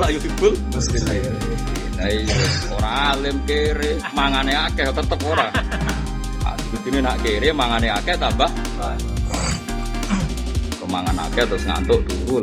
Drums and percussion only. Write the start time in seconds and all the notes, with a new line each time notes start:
0.03 kick, closed hi-hat, crash
0.13 closed hi-hat
0.20 closed hi-hat
0.29 snare, closed hi-hat
0.38 snare, closed hi-hat
0.55 snare, closed hi-hat
0.72 closed hi-hat
0.81 closed hi-hat
0.89 kick, snare, closed hi-hat
1.07 snare, closed hi-hat
1.16 closed hi-hat
1.23 closed hi-hat
1.33 snare
1.41 closed hi-hat
1.50 snare
1.58 closed hi-hat
1.67 snare, closed hi-hat
1.75 snare, closed hi-hat
1.93 kick, closed hi-hat
2.01 snare
2.10 closed hi-hat
2.19 snare, closed hi-hat
2.27 kick, snare, closed hi-hat
2.36 closed hi-hat
2.44 snare, closed hi-hat
2.54 snare
2.61 snare, closed hi-hat
2.70 snare
2.79 kick, closed hi-hat
2.88 closed hi-hat
2.96 closed hi-hat
3.05 snare, closed hi-hat
3.13 snare, closed hi-hat
3.30 snare, closed hi-hat
3.48 closed hi-hat
3.57 closed hi-hat
3.64 kick, snare, closed hi-hat
3.82 snare, closed hi-hat
3.91 closed hi-hat
3.99 closed hi-hat
4.08 snare
4.16 closed hi-hat
4.26 snare
4.34 closed hi-hat
4.43 snare, closed hi-hat
4.51 snare, closed hi-hat
4.68 kick, closed hi-hat
4.77 snare, closed hi-hat
4.86 closed hi-hat
4.94 snare, closed hi-hat
5.02 kick, snare, closed hi-hat
5.11 closed hi-hat
5.20 snare, closed hi-hat
5.29 snare
5.37 snare, closed hi-hat
5.46 snare
5.55 kick, closed hi-hat
5.63 closed hi-hat
5.72 closed hi-hat
5.81 snare, closed hi-hat
5.89 snare, closed hi-hat
6.06 snare, closed hi-hat
6.24 closed hi-hat
6.33 closed hi-hat
6.40 kick, snare, closed hi-hat
6.58 snare, closed hi-hat
6.66 closed hi-hat
6.75 closed hi-hat
6.85 snare
6.93 closed hi-hat
7.03 snare
7.10 closed hi-hat
7.19 snare, closed hi-hat
7.26 snare, closed hi-hat
7.44 kick, closed hi-hat
7.52 snare
7.61 closed hi-hat
7.70 snare, closed hi-hat
7.79 kick, snare, closed hi-hat
7.88 closed hi-hat
7.95 snare, closed hi-hat
8.05 snare
8.13 snare, closed hi-hat
8.22 snare
8.30 kick, closed hi-hat
8.39 closed hi-hat
8.47 closed hi-hat
8.57 snare, closed hi-hat
8.65 snare, closed hi-hat
8.82 snare, closed hi-hat
8.99 closed hi-hat
9.08 closed hi-hat
9.17 kick, snare, closed hi-hat
9.34 snare, closed hi-hat
9.43 closed hi-hat
9.51 closed hi-hat
9.60 snare
9.69 closed hi-hat
9.78 snare
9.85 closed hi-hat
9.94 snare, closed hi-hat
10.03 snare, closed hi-hat
10.20 kick, snare, closed hi-hat
10.29 snare, closed hi-hat
10.37 snare, closed hi-hat
10.46 snare, closed hi-hat
10.55 kick, snare, closed hi-hat
10.63 snare, closed hi-hat
10.72 snare, closed hi-hat
10.89 snare, closed hi-hat
10.98 closed hi-hat
11.07 kick, closed hi-hat, crash
11.15 closed hi-hat
11.24 closed hi-hat
11.32 snare, closed hi-hat
11.41 snare, closed hi-hat
11.58 snare, closed hi-hat, open hi-hat
11.75 closed hi-hat
11.84 closed hi-hat
11.92 kick, snare, closed hi-hat
12.09 snare, closed hi-hat
12.19 closed hi-hat
12.27 closed hi-hat, open hi-hat
12.36 snare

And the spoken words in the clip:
la yuhibbul musrifin. Nah iya, ora alim kere, mangane akeh tetep ora. Wah, kudune nak kere mangane akeh tambah Kemangan akeh terus ngantuk turu